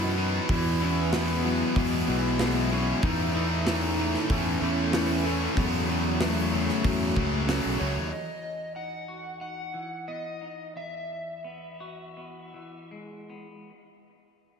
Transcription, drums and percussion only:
0.49 kick, open hi-hat
1.13 snare, open hi-hat
1.76 kick, open hi-hat
2.39 snare, open hi-hat
3.03 kick, open hi-hat
3.67 snare, open hi-hat
4.14 snare
4.30 kick, open hi-hat
4.93 snare, open hi-hat
5.57 kick, open hi-hat
6.21 snare, open hi-hat
6.69 snare
6.84 kick, open hi-hat
7.16 kick
7.49 snare, open hi-hat

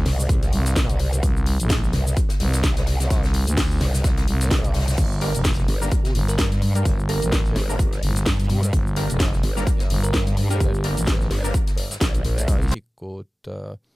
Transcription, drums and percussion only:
0.05 snare, open hi-hat
0.20 shaker
0.29 kick, closed hi-hat, shaker
0.43 snare, closed hi-hat, shaker
0.52 closed hi-hat, open hi-hat
0.66 snare, closed hi-hat, shaker
0.76 kick, snare, closed hi-hat, shaker
0.89 closed hi-hat, shaker
0.99 closed hi-hat, open hi-hat
1.13 closed hi-hat, shaker
1.23 kick, closed hi-hat, shaker
1.37 shaker
1.46 closed hi-hat, open hi-hat
1.60 closed hi-hat, shaker
1.70 kick, snare, closed hi-hat, shaker
1.83 snare, shaker
1.93 snare, closed hi-hat, open hi-hat
2.07 snare, shaker
2.17 kick, closed hi-hat, shaker
2.29 snare, closed hi-hat, shaker
2.40 snare, closed hi-hat, open hi-hat
2.53 snare, closed hi-hat, shaker
2.63 kick, snare, closed hi-hat, shaker
2.77 snare, closed hi-hat, shaker
2.87 snare, closed hi-hat, open hi-hat
3.00 snare, closed hi-hat, shaker
3.10 kick, snare, closed hi-hat, shaker
3.23 snare, closed hi-hat, shaker
3.34 closed hi-hat, open hi-hat
3.47 closed hi-hat, shaker
3.57 kick, snare, closed hi-hat, shaker
3.71 snare, shaker
3.81 snare, closed hi-hat, open hi-hat
3.94 snare, closed hi-hat, shaker
4.04 kick, snare, closed hi-hat, shaker
4.17 snare, closed hi-hat, shaker
4.28 closed hi-hat, open hi-hat
4.41 snare, closed hi-hat, shaker
4.50 kick, snare, closed hi-hat, shaker
4.64 closed hi-hat, shaker
4.74 snare, closed hi-hat, open hi-hat
4.81 snare, closed hi-hat
4.88 snare, closed hi-hat, shaker
4.92 snare, closed hi-hat
4.97 kick, closed hi-hat, crash, shaker
5.12 shaker
5.21 closed hi-hat, open hi-hat
5.35 closed hi-hat, shaker
5.44 kick, snare, closed hi-hat, shaker
5.58 snare, shaker
5.68 closed hi-hat, open hi-hat
5.82 snare, shaker
5.91 kick, closed hi-hat, shaker
6.05 snare, closed hi-hat, shaker
6.15 closed hi-hat, open hi-hat
6.28 snare, closed hi-hat, shaker
6.38 kick, snare, closed hi-hat, shaker
6.52 snare, closed hi-hat, shaker
6.62 closed hi-hat, open hi-hat
6.75 closed hi-hat, shaker
6.85 kick, closed hi-hat, shaker
6.99 shaker
7.09 closed hi-hat, open hi-hat
7.22 closed hi-hat, shaker
7.32 kick, snare, closed hi-hat, shaker
7.46 snare, shaker
7.56 snare, open hi-hat
7.70 shaker
7.79 kick, closed hi-hat, shaker
7.93 snare, closed hi-hat, shaker
8.03 closed hi-hat, open hi-hat
8.15 snare, closed hi-hat, shaker
8.26 kick, snare, closed hi-hat, shaker
8.40 closed hi-hat, shaker
8.49 closed hi-hat, open hi-hat
8.63 closed hi-hat, shaker
8.73 kick, closed hi-hat, shaker
8.87 shaker
8.96 closed hi-hat, open hi-hat
9.10 closed hi-hat, shaker
9.19 kick, snare, closed hi-hat, shaker
9.33 snare, shaker
9.43 closed hi-hat, open hi-hat
9.57 snare, shaker
9.67 kick, closed hi-hat, shaker
9.80 snare, closed hi-hat, shaker
9.90 open hi-hat
10.04 closed hi-hat, shaker
10.14 kick, snare, closed hi-hat, shaker
10.27 snare, closed hi-hat, shaker
10.37 closed hi-hat, open hi-hat
10.50 closed hi-hat, shaker
10.60 kick, closed hi-hat, shaker
10.74 shaker
10.84 closed hi-hat, open hi-hat
10.97 closed hi-hat, shaker
11.07 kick, snare, closed hi-hat, shaker
11.21 snare, shaker
11.31 snare, open hi-hat
11.44 shaker
11.54 kick, closed hi-hat, shaker
11.67 snare, closed hi-hat, shaker
11.78 closed hi-hat, open hi-hat
11.91 snare, closed hi-hat, shaker
12.00 kick, snare, closed hi-hat, shaker
12.14 closed hi-hat, shaker
12.25 closed hi-hat, open hi-hat
12.38 closed hi-hat, shaker
12.48 kick, closed hi-hat, shaker
12.62 shaker

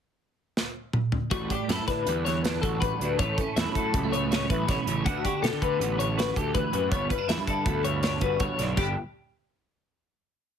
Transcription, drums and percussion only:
0.57 snare
0.93 mid tom
1.12 floor tom
1.31 kick, closed hi-hat
1.50 kick, closed hi-hat
1.69 snare, closed hi-hat
1.88 kick, snare, closed hi-hat
2.07 closed hi-hat
2.26 snare, closed hi-hat
2.44 snare, closed hi-hat
2.63 kick, closed hi-hat
2.82 kick, closed hi-hat
3.01 closed hi-hat
3.19 kick, closed hi-hat
3.38 kick, closed hi-hat
3.57 snare, closed hi-hat
3.75 kick, closed hi-hat
3.94 kick, closed hi-hat
4.13 closed hi-hat
4.32 snare, closed hi-hat
4.50 kick, closed hi-hat
4.68 kick, snare, closed hi-hat
4.87 closed hi-hat
5.06 kick, closed hi-hat
5.25 kick, closed hi-hat
5.44 snare, closed hi-hat
5.62 kick, closed hi-hat
5.81 closed hi-hat
6.00 closed hi-hat
6.19 snare, closed hi-hat
6.36 kick, closed hi-hat
6.55 kick, closed hi-hat
6.73 closed hi-hat
6.92 kick, closed hi-hat
7.10 kick, closed hi-hat
7.29 snare, closed hi-hat
7.47 kick, closed hi-hat
7.66 kick, closed hi-hat
7.85 closed hi-hat
8.03 snare, closed hi-hat
8.21 kick, closed hi-hat
8.40 kick, closed hi-hat
8.59 snare, closed hi-hat
8.77 kick, crash

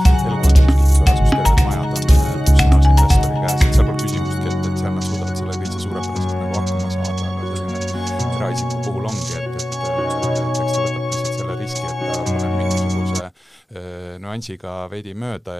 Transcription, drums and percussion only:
0.05 kick, closed hi-hat, shaker
0.19 shaker
0.44 shaker
0.49 closed hi-hat
0.55 kick, closed hi-hat, shaker
0.68 percussion blips, shaker
0.73 shaker
0.76 shaker
0.79 shaker
0.82 shaker
0.85 shaker
0.88 shaker
0.91 shaker
0.95 shaker
1.06 kick, closed hi-hat, shaker
1.32 percussion blips
1.46 shaker
1.57 finger snap, kick, closed hi-hat, shaker
1.71 shaker
1.96 closed hi-hat, shaker
2.02 closed hi-hat
2.08 kick, closed hi-hat, shaker
2.12 closed hi-hat, shaker
2.15 shaker
2.19 shaker
2.22 shaker
2.25 shaker
2.28 shaker
2.46 closed hi-hat, shaker
2.59 finger snap, kick, closed hi-hat, shaker
2.72 closed hi-hat, percussion blips, shaker
2.97 closed hi-hat, shaker
3.10 kick, closed hi-hat, shaker
3.23 closed hi-hat, shaker
3.48 closed hi-hat, shaker
3.61 finger snap, kick, closed hi-hat, shaker
3.74 closed hi-hat, shaker
3.99 closed hi-hat, shaker
4.08 shaker
4.12 shaker
4.17 shaker
4.25 shaker
4.50 shaker
4.63 shaker
4.76 shaker
5.01 shaker
5.05 shaker
5.08 shaker
5.11 shaker
5.14 shaker
5.17 shaker
5.21 shaker
5.24 shaker
5.27 shaker
5.52 shaker
5.65 shaker
5.78 shaker
6.03 shaker
6.16 shaker
6.29 shaker
6.54 shaker
6.67 shaker
6.79 shaker
7.05 shaker
7.18 shaker
7.56 shaker
7.69 shaker
7.75 shaker
7.81 shaker
7.88 shaker
8.07 shaker
8.20 shaker
8.32 shaker
8.58 shaker
8.70 shaker
8.83 shaker
9.08 shaker
9.11 shaker
9.15 shaker
9.18 shaker
9.21 shaker
9.24 shaker
9.27 shaker
9.31 shaker
9.34 shaker
9.59 shaker
9.72 shaker
9.85 shaker
10.10 shaker
10.23 shaker
10.36 shaker
10.55 shaker
10.73 shaker
10.87 shaker
11.12 shaker
11.25 shaker
11.38 shaker
11.75 shaker
11.88 shaker
12.14 shaker
12.26 shaker
12.39 shaker
12.71 shaker
12.77 shaker
12.90 shaker
13.15 shaker

